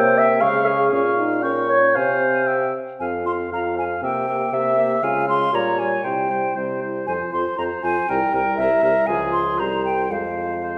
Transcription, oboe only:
Already playing: E5
0.41 F5
0.93 F5
1.43 G5
1.95 F5
2.48 E5
3.01 F5
3.28 F5
3.52 F5
3.77 F5
4.03 E5
4.28 E5
4.53 E5
4.78 E5
5.03 F5
5.28 F5
5.53 C#5
5.80 C#5
6.04 C5
6.30 C5
6.56 C5
6.81 C5
7.08 C5
7.33 C5
7.59 C5
7.84 C5
8.09 A#4
8.35 A#4
8.60 A#4
8.84 A#4
9.08 G#4
9.58 C5
10.11 C5
10.63 C5

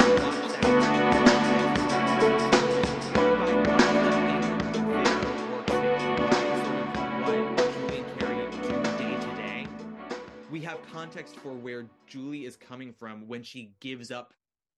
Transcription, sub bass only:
Already playing: B1
0.63 G1
1.12 G1
1.89 F#1
2.39 F#1
2.52 F#1
2.83 F#1
3.15 B1
3.65 A1
4.91 B1
5.68 G1
6.17 G1
6.95 F#1
7.44 F#1
7.57 F#1
7.89 F#1
8.21 B1
8.70 A1
9.96 B1
10.73 G1
11.23 G1
12.00 F#1
12.49 F#1
12.63 F#1
12.94 C#2

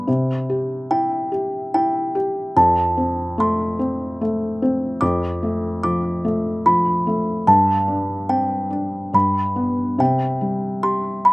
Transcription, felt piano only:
0.07 C3
0.50 G4
0.91 E4
1.32 G4
1.74 E4
2.15 G4
2.57 F2
2.97 C4
3.38 A3
3.79 C4
4.21 A3
4.62 C4
5.02 F2
5.43 A3
5.84 F3
6.25 A3
6.66 F3
7.07 A3
7.47 G2
7.88 D4
8.29 C4
8.70 D4
9.13 G2
9.56 B3
9.98 C3
10.41 G3
10.83 G4

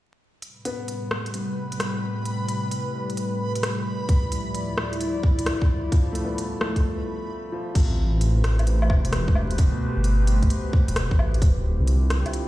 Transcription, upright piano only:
0.65 B3
5.92 F3
6.12 A3
6.25 B3
6.60 A3
7.52 F3
7.75 C3
9.59 B2

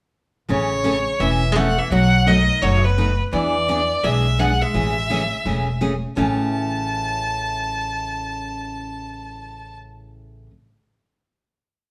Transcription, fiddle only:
0.50 C#5
1.21 E5
1.53 E5 F#5
1.79 E5
1.92 F#5
2.27 D#5
2.62 C#5
2.84 B4
3.32 D5
4.04 E5
4.39 F#5
4.62 E5
6.17 A5

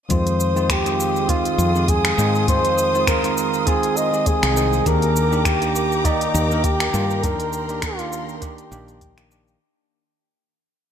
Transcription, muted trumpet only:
0.11 C5
0.71 G4
1.30 F4
1.89 G#4
2.49 C5
3.08 A#4
3.67 G#4
3.97 D#5
4.27 G#4
4.87 A#4
5.45 G4
6.05 D#4
6.65 G4
7.24 A#4
7.83 F4
8.42 G4

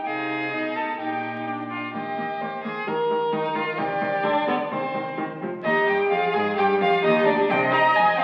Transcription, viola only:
0.07 D#4
0.52 D#4
0.99 D#4
1.47 D4
1.94 A#3
2.17 A#3
2.41 A#3
2.64 A#3
2.87 D#3
3.10 D#3
3.32 D#3
3.55 D#3
3.78 D#3
4.01 D#3
4.24 D3
4.47 D3
4.71 D#3
4.95 D#3
5.17 D#3
5.42 F3
5.65 G4
6.11 G#4
6.57 G4
7.48 D#5

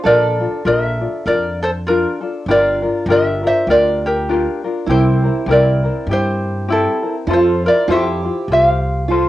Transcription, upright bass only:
0.05 A#1
0.65 A#1
1.26 F2
2.46 G1
3.06 G1
3.67 D2
4.87 C2
5.46 C2
6.07 G2
7.27 F2
7.88 F2
8.48 C2

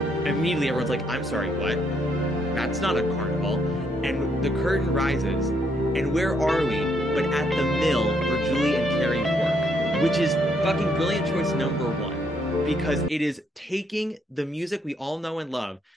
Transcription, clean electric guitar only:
Already playing: E3 G3 A#3 D4
0.10 G4
0.27 G3
0.45 D4
0.62 A#3
0.79 D4
0.97 D3
1.14 D4
1.31 C4
1.48 A4
1.65 F3
1.83 D4
2.00 C4
2.18 D4
2.35 D3
2.52 D4
2.69 C4
2.86 A4
3.03 F3
3.20 D4
3.37 C4
3.55 D4
3.72 C3
3.89 E4
4.06 A#3
4.23 G4
4.41 G3
4.57 E4
4.75 A#3
4.93 E4
5.10 C3
5.27 E4
5.44 A#3
5.61 G4
5.78 G3
5.96 E4
6.13 A#3
6.30 E4
6.48 D3
6.65 D4
6.82 C4
6.99 A4
7.17 F3
7.34 D4
7.51 C4
7.68 D4
7.85 D3
8.03 D4
8.20 C4
8.37 A4
8.55 F3
8.72 D4
8.89 C4
9.06 D4
9.24 E3
9.41 D4
9.58 A#3
9.75 A#4
9.92 G3
10.10 D4
10.27 A#3
10.44 D4
10.62 E3
10.79 D4
10.96 A#3
11.13 A#4
11.31 G3
11.48 D4
11.66 A#3
11.83 D4
12.00 D3
12.17 D4
12.34 C4
12.51 A4
12.69 F3
12.86 D4
13.03 C4

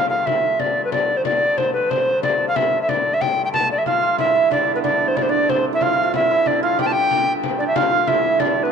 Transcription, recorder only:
0.09 F5
0.26 E5
0.60 D5
0.85 B4
0.93 D5
1.17 C5
1.25 D5
1.57 C5
1.73 B4
1.90 C5
2.23 D5
2.48 F5
2.56 E5
2.82 E5
2.89 D5
3.14 E5
3.21 G5
3.45 G5
3.53 A5
3.71 D5
3.78 E5
3.86 F5
4.19 E5
4.52 D5
4.75 B4
4.84 D5
5.08 C5
5.16 D5
5.22 C5
5.29 D5
5.49 C5
5.74 E5
5.82 F5
6.15 E5
6.47 D5
6.63 F5
6.80 G5
6.86 A5
6.92 G5
7.58 D5
7.67 E5
7.76 F5
8.08 E5
8.40 D5
8.63 B4

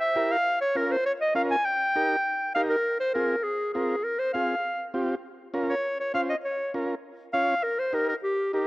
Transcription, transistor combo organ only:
0.15 E4 G4 A#4
0.75 C#4 F4 A#4
1.35 C#4 F4 A#4
1.96 D#4 G4 A#4
2.56 D#4 G4 A#4
3.15 C4 F4 G#4
3.75 C4 F4 A#4
4.34 C4 F4 G#4
4.94 C4 F4 G4
5.54 C#4 F4 A#4
6.14 C#4 F4 C5
6.74 C#4 F4 A#4
7.34 C#4 F4 C#5
7.93 D#4 G4 A#4
8.53 D#4 G4 A#4

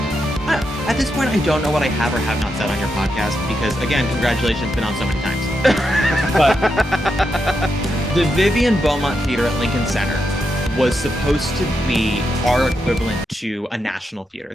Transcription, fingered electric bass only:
0.11 D2
0.36 D2
0.62 D2
0.88 D2
1.13 D2
1.39 D2
1.64 D2
1.90 D2
2.16 D2
2.42 C2
2.68 C2
2.93 C2
3.19 C2
3.45 C2
3.71 C2
3.96 C2
4.22 C2
4.74 C2
4.99 C2
5.25 C2
5.51 C2
5.76 C2
6.02 C2
6.28 C2
6.54 A1
6.80 G1
7.05 G1
7.31 G1
7.57 G1
7.82 G1
8.08 G1
8.35 G1
8.60 G1
8.86 G1
9.12 G1
9.38 G1
9.63 G1
9.88 G1
10.14 G1
10.41 G1
10.66 D#2
10.92 E1
11.17 E1
11.43 E1
11.69 E1
11.94 E1
12.20 E1
12.46 E1
12.72 E1
12.98 E1

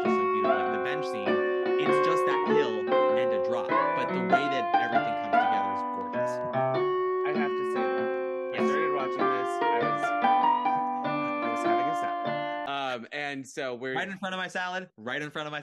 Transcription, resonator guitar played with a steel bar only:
Already playing: F5
0.44 F#5
1.28 D5
1.89 C5
2.31 A#4
2.50 A4
2.92 C5
3.71 D5
4.32 F5
4.74 G5
4.95 F5
5.33 G5
9.21 G4
9.61 A#4
9.82 D5
10.03 F5
10.24 G5
10.43 A#5
10.65 G5

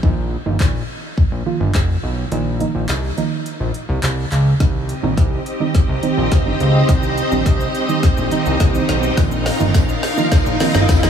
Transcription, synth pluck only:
0.03 D#3 F3 A#3 D#4
0.46 D#3 F3 A#3 D#4
1.46 D#3 F3 A#3 F4
2.31 D#3 F3 A#3 D#4
2.60 D#3 F3 A#3 D#4
3.17 D#3 F3 A#3 D#4
4.60 D#3 G3 C4 D#4
5.03 D#3 G3 C4 D#4
5.60 D#3 G3 C4 D#4
6.03 D#3 G3 C4 D#4
6.46 D#3 G3 C4 D#4
6.89 D#3 G3 C4 D#4
7.31 D#3 G3 C4 D4
7.88 D#3 G3 C4 D#4
8.31 D#3 G3 C4 D#4
8.74 D#3 G3 C4 D#4
9.17 D#3 F3 A#3 D#4
9.60 D#3 F3 A#3 D#4
10.17 D#3 F3 A#3 D#4
10.60 D#3 F3 A#3 C4
11.03 D#3 F3 A#3 D#4

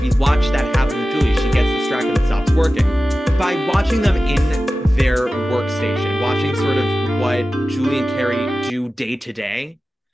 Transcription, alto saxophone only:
0.28 D4
0.91 G4
1.55 G4
2.03 F4
2.81 D4
3.44 G4
3.75 E4
3.92 F4
5.26 F4
5.33 D4
5.96 G4
6.53 A#4
6.60 G4
7.08 F4
7.86 D4
8.48 G4

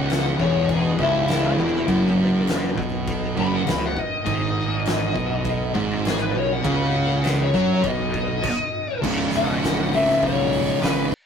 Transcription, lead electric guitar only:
Already playing: F#5
0.40 C#5
0.71 G#4
1.01 E4
3.40 B5
3.54 F#5
3.69 B5
3.86 F#5
3.99 D#5
6.08 G#4
6.22 B4
6.38 C#5
6.53 F#5
7.42 C#5
7.73 C#5
7.87 D#5
9.36 F#5
9.95 E5
10.23 C#5
10.83 B4

